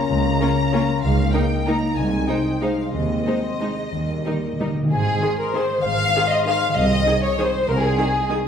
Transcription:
Already playing: harp A#3 F4 A#4 F5, french horn section A#3 C#4, violin section A#5
0.09 double bass section C#2, cello section C#2, harp C#3
0.25 harp A#3
0.41 viola section A#3 C#4, violin section F4 A#4, harp A#4
0.57 harp F5
0.73 viola section A#3 C#4, violin section F4 A#4
0.88 harp F4
1.03 cello section C#2, double bass section C#2, harp C#3, french horn section A#3 D#4, violin section F5
1.18 harp A#3
1.32 viola section A#3 D#4, violin section D#4 A#4 G5, harp A#4
1.51 harp D#5
1.66 viola section A#3 D#4, violin section D#4 A#4 A#5, harp A#4
1.84 harp D#4
1.97 cello section C2, double bass section C2, harp C3, french horn section G#3, violin section G#5
2.13 harp G#3
2.28 viola section G#3 D#4, violin section D#4 C5 G5, harp C5
2.45 harp D#5
2.61 viola section G#3 D#4, violin section D#4 C5 F5, harp G#4
2.78 harp C5
2.93 cello section D#2, double bass section D#2, harp D#3, timpani D#3, french horn section C4, violin section D#5
3.09 harp D#4
3.26 viola section G#3 D#4, violin section D#4 C5, harp G#4
3.43 harp C6
3.60 viola section G#3 D#4, violin section D#4 C5, harp D#5
3.77 harp G#4
3.92 double bass section D#2, cello section D#2, harp D#3, timpani D#3, french horn section G3 A#3
4.00 timpani D#3
4.08 harp D#4
4.15 timpani D#3
4.22 timpani D#3, viola section G3, violin section D#4 A#4, harp G4
4.26 viola section D#4
4.31 timpani D#3
4.38 timpani D#3
4.42 timpani D#3, harp A#5
4.53 timpani D#3
4.60 timpani D#3, viola section G3 D#4, violin section D#4 A#4, harp D#5
4.68 timpani D#3
4.76 timpani D#3, harp G4
4.83 timpani D#3
4.92 double bass section G#1, harp G#2, cello section G#2, violin section G#4
4.99 harp G#3
5.06 harp D#4
5.15 harp C5
5.22 viola section D#3 G#4, harp G#4, violin section C6
5.31 harp D#5
5.38 violin section A#4, harp C6
5.46 harp D#5
5.54 viola section D#3 G#4, harp G#4, violin section C5 C6
5.61 harp C5
5.70 harp G#3
5.78 harp D#3
5.84 double bass section G#1, cello section G#2, harp G#2, violin section F5
5.92 harp G#3
5.99 harp D#4
6.07 harp C5
6.15 viola section D#3 G#4, harp G#4, violin section C6
6.23 harp D#5
6.30 violin section D#5, harp C6
6.38 harp D#5
6.46 viola section D#3 G#4, harp G#4, violin section F5 C6
6.54 harp C5
6.62 harp G#3
6.68 harp D#3, violin section F5
6.76 cello section C2, double bass section C2, harp C3, violin section D#5
6.83 harp G#3
6.90 harp D#4
6.98 harp D#5
7.06 viola section D#3 G#4, harp G#4, violin section D#6
7.15 harp D#5
7.23 violin section C#5, harp D#6
7.31 harp D#5
7.38 viola section D#3 G#4, harp G#4, violin section C5 D#6
7.46 harp D#5
7.54 harp G#3
7.62 harp C4
7.68 cello section C2, double bass section C2, harp C3, violin section A#4
7.77 harp G#3
7.83 harp D#4, violin section G#4
7.91 harp D#5
7.98 viola section D#3 G#4, violin section D#6
8.07 harp D#5
8.15 harp D#6
8.23 harp D#5
8.30 viola section D#3 G#4, harp G#4, violin section D#6
8.38 harp D#5

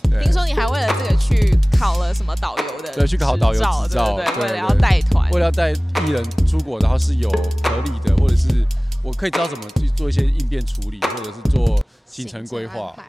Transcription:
0.05 808-style bass G1, kick, closed hi-hat
0.26 808-style bass G1, kick, closed hi-hat
0.47 closed hi-hat
0.57 cross-stick
0.68 808-style bass G2, closed hi-hat
0.75 closed hi-hat
0.82 closed hi-hat
0.89 clap, closed hi-hat
0.94 closed hi-hat
1.00 closed hi-hat
1.05 closed hi-hat
1.10 808-style bass G1, kick, closed hi-hat
1.21 closed hi-hat
1.31 808-style bass G1, kick, closed hi-hat
1.37 closed hi-hat
1.42 808-style bass G1, kick, closed hi-hat
1.47 closed hi-hat
1.52 808-style bass G1, kick, closed hi-hat
1.63 closed hi-hat
1.74 808-style bass A1, kick, closed hi-hat, crash
1.95 closed hi-hat
2.16 closed hi-hat
2.37 closed hi-hat
2.58 clap, closed hi-hat
2.69 closed hi-hat
2.79 closed hi-hat
2.86 closed hi-hat
2.93 closed hi-hat
3.00 808-style bass A1, kick, closed hi-hat
3.21 closed hi-hat
3.32 808-style bass A2
3.43 808-style bass A1, kick, closed hi-hat
3.64 closed hi-hat
3.85 closed hi-hat
3.92 closed hi-hat
3.99 closed hi-hat
4.06 closed hi-hat
4.27 clap, closed hi-hat
4.34 closed hi-hat
4.41 closed hi-hat
4.48 closed hi-hat
4.69 808-style bass E2, kick, closed hi-hat
4.80 808-style bass A1, kick
4.91 808-style bass A1, kick, closed hi-hat
5.01 closed hi-hat
5.12 808-style bass D2, kick, closed hi-hat
5.33 closed hi-hat
5.54 closed hi-hat
5.75 808-style bass F2, closed hi-hat
5.96 clap, closed hi-hat
6.07 closed hi-hat
6.17 closed hi-hat
6.24 closed hi-hat
6.31 closed hi-hat
6.38 808-style bass D2, kick, closed hi-hat
6.60 closed hi-hat
6.81 808-style bass D2, kick, closed hi-hat
7.02 closed hi-hat
7.23 closed hi-hat
7.30 cross-stick, closed hi-hat
7.37 closed hi-hat
7.44 closed hi-hat
7.51 closed hi-hat
7.58 closed hi-hat
7.65 clap, closed hi-hat
7.86 closed hi-hat
8.07 808-style bass D2, kick, closed hi-hat
8.18 808-style bass D2, kick
8.29 808-style bass D2, kick, closed hi-hat, open hi-hat
8.39 closed hi-hat
8.50 808-style bass F1, kick, closed hi-hat
8.71 closed hi-hat
8.92 closed hi-hat
9.13 closed hi-hat
9.34 clap, closed hi-hat
9.45 closed hi-hat
9.55 closed hi-hat
9.62 closed hi-hat
9.69 closed hi-hat
9.76 808-style bass F1, kick, closed hi-hat
9.98 closed hi-hat
10.08 808-style bass F2
10.19 808-style bass F1, kick, closed hi-hat
10.40 closed hi-hat
10.61 closed hi-hat
10.68 closed hi-hat
10.75 closed hi-hat
10.82 closed hi-hat
11.03 clap, closed hi-hat
11.10 closed hi-hat
11.17 closed hi-hat
11.24 closed hi-hat
11.45 808-style bass C2, kick, closed hi-hat
11.56 808-style bass F1, kick
11.67 808-style bass F1, kick, closed hi-hat
11.77 closed hi-hat

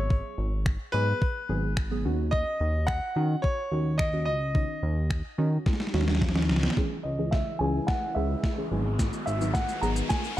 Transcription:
Already playing: analog synth bass G#1, synth stab F#3 B3 G#4, grand piano C#5
0.10 kick
0.38 analog synth bass G#1
0.66 finger snap, kick
0.92 analog synth bass G#2, synth stab F#3 B3 G#4, grand piano B4
1.22 kick
1.49 analog synth bass G#1, synth stab F#3 B3 G#4
1.77 finger snap, kick
1.91 synth stab F#3 B3 G#4
2.05 analog synth bass D#2, synth stab D#3 C#4 F#4
2.31 grand piano D#5, kick
2.61 analog synth bass D#2
2.87 grand piano F#5, finger snap, kick
3.16 synth stab D#3 C#4 F#4, analog synth bass D#3
3.42 grand piano C#5, kick
3.71 analog synth bass D#2, synth stab D#3 C#4 F#4
3.98 grand piano D#5, finger snap, kick
4.13 synth stab D#3 C#4 F#4
4.25 analog synth bass C#2, grand piano D#5
4.55 synth stab D#3 C#4 D#4, kick
4.83 analog synth bass D#2
5.10 finger snap, kick
5.38 synth stab D#3 C#4 F#4, analog synth bass D#3
5.66 kick, snare
5.73 snare
5.80 snare
5.87 snare
5.94 analog synth bass D#2, synth stab D#3 C#4 F#4, snare
6.01 snare
6.08 snare
6.15 snare
6.21 kick, snare
6.29 snare
6.35 synth stab D#3 C#4 D#4, snare
6.42 snare
6.49 analog synth bass C#2, snare
6.56 snare
6.63 snare
6.70 snare
6.77 analog synth pad C#3 E3 G#3 E4, synth stab E3 C#4 G#4, kick, snare, riser
7.03 analog synth bass C#2, grand piano D#5
7.19 synth stab E3 C#4 G#4
7.31 grand piano E5, kick, snare
7.59 analog synth bass C#2, synth stab E3 C#4 G#4, grand piano G#5
7.87 grand piano F#5, kick, snare
8.15 analog synth bass C#2, synth stab E3 C#4 G#4, grand piano E5
8.44 kick, snare
8.57 synth stab E3 C#4 G#4
8.71 analog synth bass G#1, analog synth pad D#3 B3 F#4, synth stab F#3 B3 G#4
8.99 kick, snare, shaker
9.13 shaker
9.26 analog synth bass G#1, grand piano E5, shaker
9.41 synth stab F#3 B3 D#4, shaker
9.54 grand piano F#5, kick, snare, shaker
9.69 shaker
9.81 analog synth bass G#1, synth stab F#3 B3 G#4, grand piano A#5, shaker
9.96 shaker
10.09 grand piano G#5, kick, snare, shaker
10.24 shaker

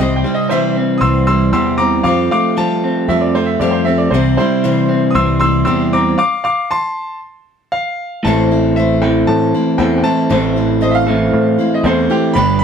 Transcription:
Already playing: clean electric guitar C4 G4
0.00 picked electric bass C2, steel-string acoustic guitar C3 E3 G3 C4 E4 C5, clean electric guitar C3, upright piano D#5
0.16 upright piano G5
0.24 clean electric guitar G3, steel-string acoustic guitar G3 C4 E4 C5
0.34 upright piano D#5
0.49 steel-string acoustic guitar C3 E3 G3 C4 E4 C5, clean electric guitar E3, upright piano C5 E5
0.77 clean electric guitar C4
0.98 grand piano C6 D#6 E6
1.02 picked electric bass C2, clean electric guitar E3, steel-string acoustic guitar G3 C4 E4 C5
1.27 clean electric guitar G3, steel-string acoustic guitar G3 C4 E4 C5, grand piano C6 E6
1.53 picked electric bass E2, steel-string acoustic guitar C3 E3 G3 C4 E4 C5, clean electric guitar G4, grand piano C6 E6
1.78 clean electric guitar C4, steel-string acoustic guitar C4 E4 C5, grand piano A#5 D6
1.82 steel-string acoustic guitar G3
2.03 picked electric bass F2, steel-string acoustic guitar F3 G3 C4 G4 A4, clean electric guitar F3, grand piano F5 D6
2.31 clean electric guitar A3, steel-string acoustic guitar C4 G4 A4, grand piano F5 D6
2.57 steel-string acoustic guitar F3 G3 C4 G4 A4, clean electric guitar F3, grand piano A5
2.84 clean electric guitar C4
3.08 picked electric bass F2, clean electric guitar F3, steel-string acoustic guitar G3 C4 G4 A4, upright piano E5
3.21 upright piano D5
3.35 clean electric guitar A3, steel-string acoustic guitar C4 G4 A4, upright piano C5
3.46 upright piano E5
3.59 picked electric bass F2, steel-string acoustic guitar F3 G3 C4 G4 A4, clean electric guitar G4, upright piano D5
3.71 upright piano C5
3.85 clean electric guitar C4, steel-string acoustic guitar G4 A4, upright piano E5
3.89 steel-string acoustic guitar C4
3.98 upright piano D5
4.11 picked electric bass C2, clean electric guitar C3, steel-string acoustic guitar C3 E3 G3 C4 C5, upright piano C5
4.15 steel-string acoustic guitar E4
4.37 clean electric guitar G3, steel-string acoustic guitar G3 C4 E4 C5, upright piano E4 C5
4.63 steel-string acoustic guitar C3 E3 G3 C4 E4 C5, clean electric guitar E3
4.89 clean electric guitar C4
5.11 grand piano D#6
5.15 picked electric bass C2, clean electric guitar E3, steel-string acoustic guitar G3 C4 E4 C5, grand piano C6 E6
5.40 clean electric guitar G3, steel-string acoustic guitar C4 C5, grand piano C6 E6
5.44 steel-string acoustic guitar G3 E4
5.65 picked electric bass E2, steel-string acoustic guitar C3 E3 G3 C4 E4 C5, clean electric guitar G4, grand piano C6 E6
5.93 steel-string acoustic guitar G3 C4 E4 C5, clean electric guitar C4, grand piano A#5 D6
6.18 grand piano F5 D6
6.44 grand piano F5 D6
6.71 grand piano A5 C6
7.72 grand piano F5
8.23 picked electric bass A1, clean electric guitar A2 E3 C4 E4, steel-string acoustic guitar A2 E3 C4, grand piano A5
8.27 steel-string acoustic guitar A3 E4 C5, clean electric guitar A4
8.51 steel-string acoustic guitar A3 C4 E4 C5
8.76 steel-string acoustic guitar A3 C4 E4 C5, grand piano E5
9.02 clean electric guitar A2 E3 C4 E4 A4, grand piano G5
9.27 picked electric bass A2, grand piano A5
9.54 steel-string acoustic guitar A3 C4 E4 C5
9.78 picked electric bass E2, clean electric guitar A2 E3 C4 E4 A4, steel-string acoustic guitar A3 C4 E4 C5, grand piano G5
9.98 grand piano G5
10.04 steel-string acoustic guitar A3 C4 E4 C5, grand piano A5
10.30 picked electric bass A1, steel-string acoustic guitar A2 E3 A3 C4 E4 C5, clean electric guitar A2 E3 C4 E4
10.34 clean electric guitar A4
10.56 steel-string acoustic guitar A3 C4 E4 C5
10.81 steel-string acoustic guitar A3 C4 C5, upright piano D#5
10.91 upright piano E5 F5
11.07 clean electric guitar A2 E3 C4 E4 A4
11.33 picked electric bass A2
11.58 steel-string acoustic guitar A3 C4 E4 C5
11.74 upright piano D#5
11.84 picked electric bass E2, clean electric guitar A2 E3 C4 E4 A4, steel-string acoustic guitar A3 C4 E4 C5, upright piano C5
12.10 steel-string acoustic guitar A3 C4 E4 C5, upright piano G4
12.34 picked electric bass G1, clean electric guitar G2 D3 G3 B3, steel-string acoustic guitar G3 D4 G4 B4, grand piano B5
12.38 clean electric guitar D4 G4
12.59 grand piano B5

